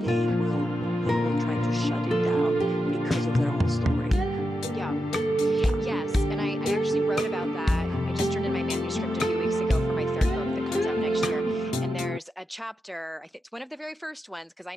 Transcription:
0.00 7.63 D3 medium
0.00 4.07 A#3 medium
0.00 2.05 C4 medium
0.00 4.07 F4 medium
0.04 1.04 A#2 medium
0.04 4.07 F3 medium
0.08 1.11 F4 medium
0.30 0.80 F3 soft
0.55 1.29 D4 soft
0.81 2.08 F3 soft
1.06 1.55 A#2 soft
1.06 2.05 A#4 medium
1.31 1.80 D4 soft
1.57 3.09 A#2 soft
1.82 2.33 D4 soft
2.08 2.59 F3 medium
2.08 4.09 D4 medium
2.08 2.60 A4 medium
2.34 2.84 D4 soft
2.60 4.08 F3 soft
2.60 3.12 G4 medium
2.85 3.36 D4 soft
3.11 3.61 A#2 soft
3.11 3.84 F4 medium
3.11 snare soft
3.35 3.86 D4 soft
3.35 high tom medium
3.60 4.11 A#2 soft
3.60 mid tom medium
3.86 4.11 D4 soft
3.86 floor tom medium
4.10 7.64 G2 medium
4.10 7.63 G3 medium
4.10 7.63 A#3 medium
4.10 9.66 G4 medium
4.10 5.10 G4 medium
4.10 12.19 A4 medium
4.10 kick medium
4.10 closed hi-hat medium
4.38 6.13 D3 soft
4.63 5.11 A#3 soft
4.63 closed hi-hat medium
4.88 5.37 D4 soft
5.13 5.63 A#3 soft
5.13 6.15 A4 medium
5.13 cross-stick medium
5.13 closed hi-hat medium
5.38 5.88 D4 soft
5.38 closed hi-hat soft
5.64 6.63 A#3 soft
5.64 kick medium
5.64 closed hi-hat medium
5.90 6.37 D4 soft
6.14 7.63 D3 soft
6.14 6.62 G4 medium
6.14 kick medium
6.14 closed hi-hat medium
6.39 6.89 D4 soft
6.65 7.15 A#3 soft
6.65 7.35 A4 medium
6.65 closed hi-hat medium
6.91 7.41 D4 soft
7.17 7.66 A#3 soft
7.17 cross-stick medium
7.17 closed hi-hat medium
7.35 7.64 G4 medium
7.42 7.67 D4 soft
7.68 11.70 F2 medium
7.68 12.19 F3 medium
7.68 12.19 G3 medium
7.68 12.19 C4 medium
7.68 kick medium
7.68 closed hi-hat medium
7.94 9.69 C3 soft
8.19 8.94 A3 soft
8.19 9.22 G4 medium
8.19 closed hi-hat medium
8.46 10.44 C4 soft
8.70 9.20 F4 soft
8.70 closed hi-hat medium
8.95 9.43 A3 soft
9.20 9.95 F4 medium
9.20 10.24 A4 medium
9.20 cross-stick medium
9.20 closed hi-hat medium
9.45 10.20 A3 soft
9.70 11.71 C3 medium
9.70 12.19 F4 medium
9.70 kick medium
9.70 closed hi-hat medium
9.97 10.70 F4 soft
10.21 10.95 A3 soft
10.21 10.75 G4 medium
10.21 kick medium
10.21 closed hi-hat medium
10.46 12.19 C4 soft
10.71 11.20 F4 soft
10.71 11.71 A4 medium
10.71 closed hi-hat medium
10.97 11.45 A3 soft
11.22 11.97 F4 soft
11.22 cross-stick medium
11.22 closed hi-hat medium
11.46 12.19 A3 soft
11.73 12.19 C3 medium
11.73 closed hi-hat medium
11.98 12.19 F4 soft
11.98 closed hi-hat soft

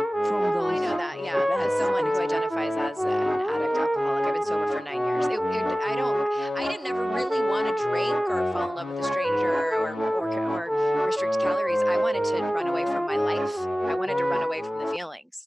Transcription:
0.04 0.15 A#4 medium
0.13 0.49 G#2 medium
0.13 0.62 G#4 loud
0.39 0.48 C4 medium
0.39 0.49 D#4 medium
0.39 0.49 G#4 medium
0.61 0.97 G#2 medium
0.61 0.88 F#4 medium
0.86 0.96 C4 medium
0.86 0.96 D#4 soft
0.86 1.08 F4 medium
0.86 0.96 G#4 medium
1.09 1.44 C#3 medium
1.34 1.43 C#4 medium
1.34 1.43 F4 medium
1.34 1.43 G#4 medium
1.34 1.58 C#5 loud
1.56 1.91 G#2 medium
1.56 2.04 B4 medium
1.80 1.89 C#4 medium
1.80 1.90 F4 medium
1.80 1.90 G#4 medium
2.03 2.38 D3 medium
2.03 2.27 A4 medium
2.28 2.37 D4 soft
2.28 2.38 E4 soft
2.28 2.49 A4 medium
2.28 2.38 A4 medium
2.51 2.87 A2 medium
2.51 2.85 E4 medium
2.76 2.86 D4 medium
2.76 2.86 E4 soft
2.76 2.86 A4 medium
2.99 3.35 G#2 medium
2.99 3.50 F#4 medium
3.24 3.34 C4 soft
3.24 3.35 D#4 medium
3.24 3.35 G#4 medium
3.47 3.83 G#2 medium
3.47 3.98 A#4 medium
3.73 3.83 C4 medium
3.73 3.83 D#4 soft
3.73 3.83 G#4 medium
3.95 4.31 C#3 medium
3.95 4.43 G#4 medium
4.21 4.30 C#4 medium
4.21 4.31 F4 soft
4.21 4.31 G#4 medium
4.43 4.79 G#2 medium
4.43 4.78 G#4 medium
4.68 4.78 C#4 medium
4.68 4.78 F4 medium
4.68 4.78 G#4 medium
4.91 5.26 B2 medium
4.91 5.35 F#4 medium
5.16 5.26 B3 medium
5.16 5.26 D4 medium
5.16 5.26 F#4 medium
5.37 5.74 F#2 medium
5.37 5.87 A4 medium
5.63 5.73 B3 medium
5.63 5.73 D4 soft
5.63 5.74 F#4 medium
5.85 6.22 C#3 medium
5.85 6.61 G#4 medium
6.11 6.21 G#3 soft
6.11 6.22 C#4 medium
6.11 6.22 F#4 medium
6.34 6.71 C#3 medium
6.59 6.70 G#3 medium
6.59 6.70 C#4 medium
6.59 6.71 F4 medium
6.83 7.20 F#2 soft
6.83 7.29 F#4 medium
7.09 7.20 A3 medium
7.09 7.20 C#4 soft
7.09 7.20 F#4 medium
7.31 7.70 C#3 medium
7.31 7.81 A4 medium
7.58 7.69 A3 medium
7.58 7.69 C#4 soft
7.58 7.70 F#4 medium
7.79 8.18 B2 medium
7.79 8.29 G#4 medium
8.07 8.17 B3 medium
8.07 8.18 D4 soft
8.07 8.18 F#4 medium
8.27 8.65 F#2 medium
8.27 8.53 F#4 medium
8.54 8.64 B3 medium
8.54 8.65 D4 medium
8.54 8.75 F4 medium
8.54 8.65 F#4 medium
8.76 9.12 C#3 medium
9.01 9.12 G#3 medium
9.01 9.12 C#4 soft
9.01 9.12 F4 medium
9.01 9.26 C#5 medium
9.24 9.60 G#2 medium
9.24 9.71 B4 medium
9.50 9.59 G#3 medium
9.50 9.60 C#4 soft
9.50 9.60 F4 medium
9.71 10.09 A2 medium
9.71 9.83 A4 medium
9.97 10.07 A3 medium
9.97 10.08 C#4 soft
9.97 10.08 E4 medium
9.97 10.21 A4 medium
10.20 10.57 A2 medium
10.20 10.57 E4 medium
10.46 10.56 A3 medium
10.46 10.56 C#4 medium
10.46 10.57 E4 medium
10.68 11.05 D3 medium
10.68 11.14 A4 loud
10.93 11.04 A3 soft
10.93 11.04 D4 medium
10.93 11.05 F#4 medium
11.16 11.53 A2 medium
11.16 11.68 C#5 medium
11.42 11.53 A3 medium
11.42 11.53 D4 soft
11.42 11.53 F#4 medium
11.65 12.01 G#2 medium
11.65 12.13 C5 loud
11.91 12.01 G#3 medium
11.91 12.01 C4 medium
11.91 12.01 D#4 medium
12.13 12.49 G#2 medium
12.13 12.41 A#4 medium
12.38 12.48 G#3 medium
12.38 12.48 C4 soft
12.38 12.49 D#4 medium
12.38 12.62 G#4 medium
12.61 12.97 C#3 medium
12.61 13.08 F4 medium
12.86 12.96 G#3 medium
12.86 12.96 C#4 medium
12.86 12.97 F4 medium
13.09 13.45 G#2 medium
13.09 13.52 G#4 medium
13.34 13.44 G#3 medium
13.34 13.44 C#4 medium
13.34 13.45 F4 medium
13.52 13.59 G#4 medium
13.56 13.93 F#2 medium
13.56 14.06 F#4 medium
13.82 13.92 A3 medium
13.82 13.93 C#4 medium
13.82 13.93 F#4 medium
14.06 14.43 C#3 medium
14.06 14.53 B4 medium
14.31 14.42 A3 medium
14.31 14.42 C#4 medium
14.31 14.42 F#4 medium
14.55 14.92 A2 soft
14.55 14.96 A4 medium
14.81 14.91 A3 soft
14.81 14.91 C#4 soft
14.81 14.92 E4 soft

